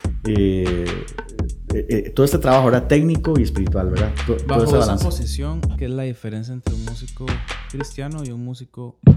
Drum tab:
CC |------------------------------------------------|------------------------------------------------|------------------------------------------------|------------------------------------------------|
HH |x-----x-----------x-----x-----x-----x-----x-----|x-----x-----------x-----x-----------x-----x-----|x-----x-----------x-----x-----x-----x-----x-----|x-----x-----------x-----------------------------|
CP |------------------x-----x-----------------------|------------------------x-----------------------|------------------x-----x-----------------------|------------------------------------------------|
SD |------r--------------------------r--------------|---------------------------------------------r--|------r--------------------------r--------------|------------------------------------------------|
BD |o--------o--------o--------------------o--------|o-----------------o-----------o-----------o-----|o--------o--------o--------------------o--------|o-----------------o-----------------------------|

CC |x-----------------------------------------------|
HH |x-----x-----x-----------x-----x-----x-----x-x---|
CP |------------------x-----x-----------------------|
SD |------r--------------------------r--------------|
BD |o-----------------o-----------------------------|